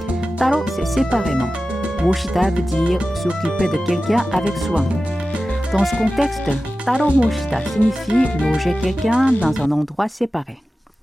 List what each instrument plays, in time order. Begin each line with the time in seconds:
0.08 upright bass E2, grand piano F3 F4 F5, high bongo, low bongo, high conga, low timbale, maracas
0.22 high bongo, high conga, high timbale, maracas
0.38 grand piano E3 E4 E5, flute B4 B5, high bongo, high conga, maracas
0.52 grand piano G3 G4 B4, high bongo, high conga, high timbale, maracas
0.67 flute D5 D6, high bongo, high conga, high timbale, low timbale, maracas
0.81 upright bass B1, grand piano E3 E4 E5, high bongo, high conga, maracas
0.96 flute E5 E6, high bongo, high conga, high timbale, maracas
1.09 grand piano G3 G4 B4, high conga, high timbale, maracas
1.25 upright bass C#2, high bongo, low bongo, high conga, low timbale, maracas
1.38 grand piano F3 F4 F5, high bongo, high conga, high timbale, maracas
1.54 flute C#5 C#6, high bongo, high conga, high timbale, maracas
1.68 grand piano G#3 G#4 B4, high bongo, high conga, maracas
1.83 grand piano G#3 G#4 B4, high bongo, high conga, high timbale, low timbale, maracas
1.97 upright bass C#2, grand piano F3 F4 F5, high bongo, high conga, high timbale, maracas
2.13 high bongo, high conga, high timbale, maracas
2.27 upright bass C#2, grand piano G#3 G#4 B4, high conga, high timbale, maracas
2.41 upright bass C2, grand piano F3 F4 F5, high bongo, low bongo, high conga, low timbale, maracas
2.56 high bongo, high conga, high timbale, maracas
2.71 grand piano E3 E4 E5, flute C5 C6, high bongo, high conga, maracas
2.86 grand piano G3 G4 A4, high bongo, high conga, high timbale, maracas
3.00 flute D5 D6, high bongo, high conga, high timbale, low timbale, maracas
3.14 upright bass G2, grand piano E3 E4 E5, high bongo, high conga, maracas
3.30 flute E5 E6, high bongo, high conga, high timbale, maracas
3.44 grand piano G3 G4 A4, flute D5 D6, high conga, high timbale
3.59 upright bass G2, high bongo, low bongo, high conga, low timbale, maracas
3.73 grand piano F3 F4 F5, flute C5 C6, high bongo, high conga, high timbale, maracas
3.88 flute D5 D6, high bongo, high conga, high timbale, maracas
3.98 high bongo
4.02 grand piano A#3 A#4 D5, flute E5 E6, high conga, maracas
4.07 high bongo
4.17 grand piano A#3 A#4 D5, flute D5 D6, high conga, high timbale, low timbale, maracas
4.27 high bongo
4.32 upright bass C2, grand piano E3 E4 E5, flute C5 C6, high conga, high timbale, maracas
4.36 low bongo
4.46 low bongo, high conga, high timbale, maracas
4.56 low bongo
4.61 upright bass D#2, grand piano G#3 G#4 A#4, high conga, high timbale, maracas
4.75 upright bass F2, grand piano E3 E4 E5, high conga, maracas
4.86 low bongo
4.90 flute D4 D5, high conga, low timbale, maracas
4.95 low bongo
5.05 grand piano F3 F4, high bongo, high conga, long guiro, maracas
5.19 high bongo, high conga, high timbale
5.34 grand piano A3 A4, flute C4 C5, high bongo, high conga, high timbale, low timbale, short guiro, maracas
5.48 upright bass C2, grand piano C4 C5, high bongo, high conga, short guiro, maracas
5.63 flute E4 E5, high bongo, high conga, high timbale, long guiro, maracas
5.78 grand piano F4 F5, flute F4 F5, high conga, high timbale, maracas
5.92 upright bass A1, grand piano A3 A4, high bongo, low bongo, high conga, low timbale, short guiro, maracas
6.07 grand piano G4 G5, flute G4 G5, high bongo, high conga, high timbale, short guiro, maracas
6.21 high bongo, high conga, high timbale, long guiro, maracas
6.36 grand piano C#4 C#5, high bongo, high conga
6.50 high bongo, high conga, high timbale, low timbale, short guiro, maracas
6.64 upright bass A2, grand piano G4 G5, high bongo, high conga, high timbale, short guiro, maracas
6.79 high bongo, high conga, high timbale, long guiro, maracas
6.94 grand piano C#4 C#5, high conga, high timbale, maracas
7.08 upright bass D2, high bongo, low bongo, high conga, low timbale, short guiro, maracas
7.22 grand piano C4 C5, flute D4 D5, high bongo, high conga, high timbale, short guiro, maracas
7.37 grand piano F3 F4, high bongo, long guiro, maracas
7.52 high bongo, high conga, high timbale
7.66 grand piano A3 A4, flute C4 C5, high bongo, high conga, high timbale, low timbale, short guiro, maracas
7.80 upright bass A1, grand piano C4 C5, high bongo, high conga, short guiro, maracas
7.95 flute E4 E5, high bongo, high conga, high timbale, long guiro, maracas
8.10 grand piano F4 F5, flute F4 F5, high conga, high timbale
8.24 upright bass C2, grand piano A3 A4, high bongo, low bongo, high conga, low timbale, short guiro, maracas
8.39 grand piano D#4 D#5, flute G4 G5, high bongo, high conga, high timbale, short guiro, maracas
8.53 high bongo, high conga, high timbale, long guiro, maracas
8.68 grand piano G3 G4, high bongo, high conga
8.82 high bongo, high conga, high timbale, low timbale, short guiro, maracas
8.97 upright bass F2, grand piano D#4 D#5, high bongo, high conga, high timbale, short guiro, maracas
9.11 high bongo, high conga, high timbale, long guiro, maracas
9.26 grand piano A3 A4, high conga, high timbale, maracas
9.41 upright bass A#1, high bongo, low bongo, high conga, low timbale, short guiro, maracas
9.55 grand piano A3 A4, high bongo, high conga, high timbale, short guiro, maracas